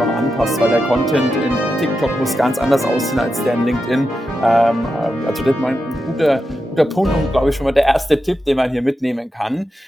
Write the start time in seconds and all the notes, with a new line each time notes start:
Already playing: A#1 G3 A#3 D#4 G4 A#4
0.03 D#3 G3 D#4
0.21 D#3 G3 D#4
0.39 C2 C4 D#4 C5 D#5, concert bass drum, snare, crash
0.58 D#3 G3 D#4 F4 D5 F5, snare
0.76 D#3 G3 D#4, snare
0.94 G1 D#4 C5 D#5, concert bass drum, snare
1.13 D#3 G3 D4 D#4 A#4 D5
1.31 D#3 G3 C4 D#4 G#4 C5
1.50 G#1 F3 D#4 C5 D#5, concert bass drum, snare
1.68 D#3 F3 C4
1.87 D#3 F3 G#3 C4 F4 G#4, snare
2.05 G#1 C4 G#4 C5, concert bass drum, snare
2.23 D#3 F3 G3 C4 D#4 G4
2.41 D#3 F3 G#3 C4 F4 G#4
2.60 A#1 G3 A#3 D#4 G4 A#4, concert bass drum, snare, crash
2.79 D#3 G3 A#3 C4 G#4 C5, snare
2.98 D#3 G3 A#3, snare
3.15 A#1 G3 A#3 D#4 G4 A#4, concert bass drum, snare
3.35 D#3 G3 G#3 A#3 F4 G#4
3.53 D#3 G3 A#3 D#4 G4
3.71 A#1 G#3 A#3 D4 F4 A#4, concert bass drum, snare
3.89 D3 G#3 A#3 G4 A#4
4.08 D3 G#3 A#3 F4 G#4, snare
4.27 F2 G3 D#4 G4, concert bass drum, snare
4.45 D3 F3 G#3 A#3 D4 F4
4.64 D3 G#3 A#3 D4
4.83 D#2 D#3 G3 A#3 D#4, concert bass drum, snare, crash
5.01 D#3 G3 A#3, snare
5.20 D#3 G3 A#3, snare
5.38 A#1, concert bass drum, snare
5.57 D#3 G3 A#3
5.75 D#3 G3 A#3
5.94 D#2, concert bass drum, snare
6.12 D#3 G3 A#3
6.31 D#3 G3 A#3
6.49 A#1, concert bass drum, snare
6.67 D#3 G3 A#3
6.86 D#3 G3 A#3
7.04 D#2 D#3 G3 A#3 D#4 D#5, concert bass drum, snare, crash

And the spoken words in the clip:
auch anpasst, weil der Content in TikTok muss ganz anders aussehen als der in LinkedIn. Ähm, äh, also das ist ein guter, guter Punkt und glaube ich schon mal der erste Tipp, den man hier mitnehmen kann.